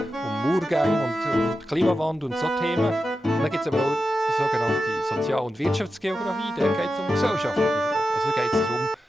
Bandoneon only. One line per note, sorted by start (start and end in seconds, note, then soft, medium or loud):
0.13 0.57 C#4 medium
0.13 0.57 C#5 medium
0.62 0.67 D4 medium
0.62 0.67 D5 medium
0.73 1.53 E4 medium
0.73 1.53 E5 medium
2.31 2.74 B3 medium
2.31 2.79 B4 medium
2.78 2.88 C#4 medium
2.78 2.88 C#5 medium
2.90 3.00 E4 medium
2.90 3.02 E5 medium
3.04 3.14 B3 soft
3.04 3.14 B4 medium
3.27 3.37 A3 medium
3.27 3.38 A4 medium
3.39 3.44 C#4 medium
3.39 3.44 C#5 medium
3.51 3.62 E4 medium
3.51 3.61 E5 medium
3.77 5.15 A4 medium
3.77 5.15 A5 medium
6.08 6.14 C#5 soft
6.14 6.58 A#3 soft
6.14 6.63 A#4 medium
6.63 7.08 C#4 medium
6.63 7.07 C#5 medium
7.09 7.55 D4 medium
7.09 7.54 D5 medium
7.57 7.92 D4 medium
7.57 7.91 D5 medium
7.92 8.94 A4 medium
7.92 8.94 A5 medium